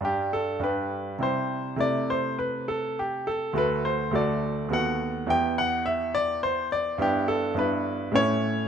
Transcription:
<<
  \new Staff \with { instrumentName = "Grand piano" } { \time 3/4 \key g \major \tempo 4 = 104 g'8 a'8 b'4 c''4 | d''8 c''8 b'8 a'8 g'8 a'8 | b'8 c''8 d''4 fis''4 | g''8 fis''8 e''8 d''8 c''8 d''8 |
\key e \dorian g'8 a'8 b'4 cis''4 | }
  \new Staff \with { instrumentName = "Grand piano" } { \time 3/4 \key g \major <g, g d'>4 <g, g d' g'>4 <c g e' g'>4 | <c a e'>2. | <d, a fis' a'>4 <d, a fis' a'>4 <dis, b fis' a'>4 | <e, b e' g'>2. |
\key e \dorian <g, b d' e'>4 <g, b d' e'>4 <a, a cis' e'>4 | }
>>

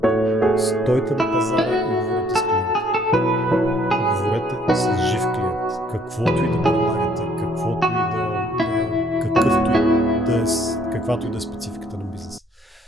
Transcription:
<<
  \new Staff \with { instrumentName = "Clean electric guitar" } { \time 4/4 \key e \major \tempo 4 = 78 r4. e'8 fis'4 a'8 gis'16 a'16 | b'4 gis'4 fis'4. r8 | b'8 gis'4. fis'4 e'4 | fis'8 e'2 r4. | }
  \new Staff \with { instrumentName = "Upright piano" } { \time 4/4 \key e \major <a fis' cis''>8 <a fis' gis'>2 r4. | <fis e' b'>8 <fis e' b'>4. <fis dis' b'>2 | <fis e' gis'>8 <fis e' gis'>2 r4. | <b e' cis''>8 <b e' gis'>2 r4. | }
  \new Staff \with { instrumentName = "Upright piano" } { \clef bass \time 4/4 \key e \major a,1 | b,2 b,2 | <e, b,>1 | <cis, gis,>1 | }
>>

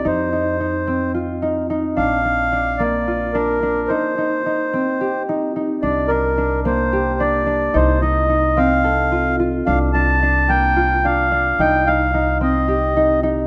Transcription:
<<
  \new Staff \with { instrumentName = "Accordion" } { \time 7/8 \key c \dorian \tempo 4 = 109 c''2 r4. | f''4. d''4 bes'4 | c''2~ c''8 r4 | d''8 bes'4 c''4 d''4 |
c''8 ees''4 f''4. r8 | f''8 a''4 g''4 f''4 | g''8 f''4 ees''4. r8 | }
  \new Staff \with { instrumentName = "Harp" } { \time 7/8 \key c \dorian ees'8 ees'8 ees'8 c'8 f'8 ees'8 ees'8 | d'8 d'8 d'8 bes8 f'8 d'8 d'8 | ees'8 ees'8 ees'8 c'8 g'8 ees'8 ees'8 | d'8 d'8 d'8 bes8 g'8 d'8 d'8 |
ees'8 ees'8 ees'8 c'8 a'8 f'8 f'8 | d'8 d'8 d'8 bes8 f'8 d'8 d'8 | ees'8 ees'8 ees'8 c'8 g'8 ees'8 ees'8 | }
  \new Staff \with { instrumentName = "Upright bass" } { \clef bass \time 7/8 \key c \dorian f,2.~ f,8 | bes,,2.~ bes,,8 | r2. r8 | c,2.~ c,8 |
c,2.~ c,8 | c,2.~ c,8 | c,2.~ c,8 | }
>>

